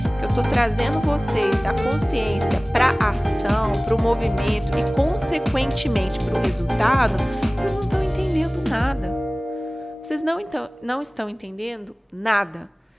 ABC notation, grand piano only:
X:1
M:4/4
L:1/16
Q:"Swing 16ths" 1/4=122
K:Cm
V:1 name="Grand piano"
[A,,CABg]3 [A,,CABg] z2 [A,,CABg] z [A,,CABg] z [A,,CABa] z2 [A,,CABg] z2 | [F,EGAf]3 [F,EGAf] z2 [F,EGAf] z [F,EGAf] z [F,EGAg] z2 [C,EGAf] z2 | [C,EBdf]3 [C,EBdf] z2 [C,EBdf] z [C,EBdf] z [C,EBdg] z2 [C,EBdf] z2 | [B,,DAcg]3 [B,,DAcg] z2 [B,,DAcg] z [B,,DAcg] z [B,,DAcg] z2 [B,,DAcf] z2 |
[EBdf]16- | [EBdf]16 |]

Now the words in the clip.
que eu estou trazendo vocês da consciência para a ação, para o movimento e, consequentemente, para o resultado, vocês não estão entendendo nada. Vocês não, então, não estão entendendo nada.